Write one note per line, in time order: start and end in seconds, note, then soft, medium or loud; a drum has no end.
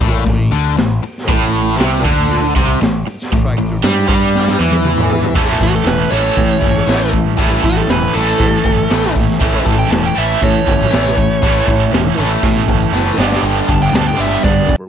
0.00 0.24 A1 medium
0.00 0.25 A2 loud
0.00 kick loud
0.00 open hi-hat medium
0.26 0.50 A1 medium
0.26 0.46 A2 medium
0.26 kick medium
0.26 open hi-hat medium
0.52 0.76 D2 medium
0.52 0.76 D3 medium
0.52 open hi-hat medium
0.77 1.01 A1 medium
0.77 0.98 A2 medium
0.77 snare medium
0.77 open hi-hat medium
1.03 muted picked electric bass stroke soft
1.03 muted distorted electric guitar stroke medium
1.03 open hi-hat medium
1.18 snare soft
1.28 1.76 A1 medium
1.28 1.76 A2 loud
1.28 kick loud
1.28 open hi-hat medium
1.54 open hi-hat medium
1.77 2.03 C2 medium
1.77 2.02 C3 loud
1.77 snare loud
1.77 open hi-hat medium
2.03 2.52 D2 medium
2.03 2.54 D3 loud
2.03 kick loud
2.03 open hi-hat medium
2.31 open hi-hat medium
2.55 2.79 C2 medium
2.55 2.80 C3 loud
2.55 kick loud
2.55 open hi-hat medium
2.81 3.04 A1 medium
2.81 3.02 A2 medium
2.81 snare medium
2.81 open hi-hat medium
3.07 muted distorted electric guitar stroke medium
3.07 muted overdriven electric guitar stroke medium
3.07 open hi-hat medium
3.22 snare soft
3.32 3.56 A1 medium
3.32 3.53 A2 medium
3.32 kick medium
3.32 open hi-hat medium
3.58 3.81 A1 medium
3.58 3.78 A2 medium
3.58 open hi-hat medium
3.83 4.07 G2 medium
3.83 4.07 G3 loud
3.83 snare loud
3.83 open hi-hat medium
4.08 4.56 G2 medium
4.08 4.58 G3 loud
4.08 kick loud
4.08 open hi-hat medium
4.35 snare medium
4.48 snare medium
4.59 5.32 E2 medium
4.59 5.34 E3 loud
4.59 high tom medium
4.72 high tom medium
4.85 mid tom medium
4.98 mid tom medium
5.10 floor tom loud
5.23 floor tom loud
5.35 5.53 A1 medium
5.35 5.59 A2 medium
5.35 5.59 E3 medium
5.35 5.60 A3 medium
5.35 6.11 C#4 loud
5.35 6.10 A4 loud
5.35 kick loud
5.35 crash loud
5.60 5.78 A1 medium
5.60 5.83 A2 medium
5.60 5.84 E3 medium
5.60 5.75 F#4 medium
5.60 kick medium
5.60 open hi-hat medium
5.75 5.87 A4 medium
5.84 6.04 E1 medium
5.84 6.08 A2 medium
5.84 6.08 E3 medium
5.84 6.11 B4 medium
5.84 snare loud
5.84 open hi-hat medium
6.10 6.29 A1 medium
6.10 6.34 A2 medium
6.10 6.35 E3 medium
6.10 6.35 A3 medium
6.10 7.39 C#4 medium
6.10 7.40 A4 medium
6.10 7.10 C#5 medium
6.10 open hi-hat medium
6.36 6.59 A2 medium
6.36 6.55 A2 medium
6.36 6.60 E3 medium
6.36 kick medium
6.36 open hi-hat medium
6.61 6.79 G1 medium
6.61 6.84 A2 medium
6.61 6.84 E3 medium
6.61 kick medium
6.61 open hi-hat soft
6.87 7.22 A1 medium
6.87 7.11 A2 medium
6.87 7.11 E3 medium
6.87 7.12 A3 loud
6.87 snare medium
6.87 open hi-hat medium
7.12 7.35 A2 medium
7.12 7.36 E3 medium
7.12 kick medium
7.12 open hi-hat soft
7.37 7.56 A1 medium
7.37 7.62 A2 medium
7.37 7.62 E3 medium
7.37 7.62 A3 medium
7.37 8.14 C#4 medium
7.37 8.13 A4 medium
7.37 kick loud
7.37 open hi-hat medium
7.63 7.81 A1 medium
7.63 7.86 A2 medium
7.63 7.86 E3 medium
7.63 7.77 F#4 medium
7.63 kick medium
7.63 open hi-hat medium
7.78 7.90 A4 medium
7.87 8.06 E1 medium
7.87 8.11 A2 medium
7.87 8.11 E3 medium
7.87 8.14 B4 medium
7.87 snare loud
7.87 open hi-hat medium
8.13 8.32 A1 medium
8.13 8.37 A2 medium
8.13 8.37 E3 medium
8.13 8.38 A3 medium
8.13 9.43 C#4 medium
8.13 9.43 A4 medium
8.13 9.13 A4 medium
8.13 open hi-hat medium
8.17 9.40 A2 medium
8.38 8.62 A2 medium
8.38 8.57 A2 medium
8.38 8.62 E3 medium
8.38 kick medium
8.38 open hi-hat medium
8.64 8.82 G1 medium
8.64 8.87 A2 medium
8.64 8.87 E3 medium
8.64 kick medium
8.64 open hi-hat soft
8.90 9.25 A1 medium
8.90 9.14 A2 medium
8.90 9.14 E3 medium
8.90 9.14 A3 medium
8.90 snare medium
8.90 open hi-hat medium
9.15 9.38 A2 medium
9.15 9.38 E3 medium
9.15 kick medium
9.15 open hi-hat medium
9.29 snare soft
9.39 9.58 A1 medium
9.39 9.64 A2 medium
9.39 9.64 E3 medium
9.39 9.64 A3 medium
9.39 10.16 C#4 loud
9.39 kick loud
9.39 open hi-hat medium
9.44 10.15 A4 medium
9.65 9.83 A1 medium
9.65 9.88 A2 medium
9.65 9.88 E3 medium
9.65 9.79 A5 loud
9.65 kick medium
9.65 open hi-hat medium
9.79 9.91 G5 medium
9.91 10.09 E1 medium
9.91 10.14 A2 medium
9.91 10.14 E3 medium
9.91 10.06 A5 medium
9.91 snare loud
9.91 open hi-hat medium
10.06 10.18 G5 medium
10.15 10.35 A1 medium
10.15 10.39 A2 medium
10.15 10.40 E3 loud
10.15 10.40 A3 loud
10.15 11.41 C#4 medium
10.15 11.46 A4 medium
10.15 10.42 E5 medium
10.15 open hi-hat medium
10.19 11.41 A2 medium
10.41 10.64 A2 medium
10.41 10.59 A2 medium
10.41 10.64 E3 medium
10.41 11.90 C#5 medium
10.41 kick loud
10.41 open hi-hat medium
10.66 10.85 G1 medium
10.66 10.89 A2 medium
10.66 10.89 E3 medium
10.66 kick medium
10.66 open hi-hat medium
10.90 11.27 A1 medium
10.90 11.15 A2 medium
10.90 11.15 E3 medium
10.90 11.15 A3 loud
10.90 snare medium
10.90 open hi-hat medium
11.16 11.39 A2 medium
11.16 11.40 E3 medium
11.16 kick medium
11.16 open hi-hat medium
11.42 11.60 A1 medium
11.42 11.65 A2 loud
11.42 11.66 E3 loud
11.42 11.66 A3 medium
11.42 12.17 C#4 loud
11.42 kick loud
11.42 open hi-hat medium
11.46 12.17 A4 medium
11.67 11.85 A1 medium
11.67 11.90 A2 medium
11.67 11.90 E3 medium
11.67 kick medium
11.67 open hi-hat medium
11.91 12.10 E1 medium
11.91 12.15 A2 medium
11.91 12.15 E3 medium
11.91 snare loud
11.91 open hi-hat medium
12.18 12.36 A1 medium
12.18 12.42 A2 medium
12.18 12.42 E3 medium
12.18 12.42 A3 medium
12.18 13.18 C#4 medium
12.18 13.20 A4 medium
12.18 open hi-hat medium
12.43 12.66 A2 medium
12.43 12.60 A2 medium
12.43 12.66 E3 medium
12.43 kick medium
12.43 open hi-hat medium
12.68 12.86 G1 medium
12.68 12.91 A2 medium
12.68 12.91 E3 medium
12.68 kick medium
12.68 open hi-hat soft
12.92 13.10 F#1 medium
12.92 13.17 A2 medium
12.92 13.17 E3 medium
12.92 13.17 A3 medium
12.92 snare medium
13.18 13.36 G1 medium
13.18 13.42 G2 medium
13.18 13.42 D3 loud
13.18 13.42 G3 medium
13.18 13.96 B3 medium
13.18 13.97 D4 loud
13.18 13.97 G4 loud
13.18 snare medium
13.32 snare medium
13.43 13.60 G1 medium
13.43 13.67 G2 medium
13.43 13.67 D3 medium
13.43 13.67 G3 loud
13.43 open hi-hat medium
13.68 13.86 G1 medium
13.68 13.91 G2 medium
13.68 13.91 D3 medium
13.68 13.81 A5 loud
13.68 kick medium
13.68 open hi-hat medium
13.83 13.95 G5 medium
13.92 14.11 D2 medium
13.92 14.16 G2 medium
13.92 14.16 D3 medium
13.92 14.76 G3 medium
13.92 14.76 B3 medium
13.92 14.07 A5 medium
13.92 snare loud
13.92 open hi-hat medium
13.97 14.76 D4 medium
13.97 14.76 G4 medium
14.08 14.20 G5 medium
14.17 14.36 G1 medium
14.17 14.42 G2 medium
14.17 14.42 D3 loud
14.17 14.42 G3 loud
14.17 14.44 E5 medium
14.17 open hi-hat medium
14.44 14.67 G2 medium
14.44 14.62 G2 medium
14.44 14.67 D3 medium
14.44 14.76 D5 loud
14.44 kick loud
14.44 open hi-hat medium
14.68 14.76 E1 medium
14.68 14.76 G2 medium
14.68 14.76 D3 medium
14.68 kick medium
14.68 open hi-hat medium